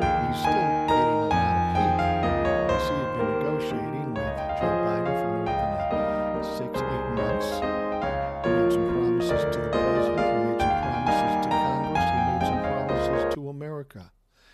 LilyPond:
<<
  \new Staff \with { instrumentName = "Grand piano" } { \time 3/4 \key ees \mixolydian \tempo 4 = 136 g''4 aes''4 bes''4 | aes''4 g''8 f''8 ees''8 des''8 | c''4 bes'4 r4 | des''16 ees''16 g''16 f''16 <c'' ees''>4 <des'' f''>4 |
<ees'' g''>8. f''16 <bes' ees''>4. r8 | <aes' c''>4 des''16 c''16 des''16 f''16 <c'' ees''>8. g''16 | <des'' f''>4 <bes' des''>4.~ <bes' des''>16 ees''16 | <bes' d''>4 <c'' ees''>8 d''16 ees''16 <d'' f''>4 |
g''16 f''16 aes''16 g''16 <f'' aes''>4 <g'' bes''>8. g''16 | <f'' aes''>8 g''16 f''16 g''16 ees''16 <des'' f''>8 <c'' ees''>8 <bes' des''>8 | }
  \new Staff \with { instrumentName = "Grand piano" } { \time 3/4 \key ees \mixolydian ees,4 <ees ees' bes'>4 <ees ees' bes'>4 | f,4 <ees c' aes'>4 <des, f bes aes'>4 | ees,4 <ees bes g'>4 <ees bes g'>4 | des,4 <f des' aes'>4 <f des' aes'>4 |
des,4 <g bes ees'>4 <g bes ees'>4 | c,4 <aes c' ees'>4 <aes c' ees'>4 | des,4 <f bes f'>4 <f bes f'>4 | d,4 <aes bes f'>4 <aes bes f'>4 |
ees,4 <g bes ees'>4 <g bes ees'>4 | f,4 <aes c' ees'>4 <des, aes bes f'>4 | }
>>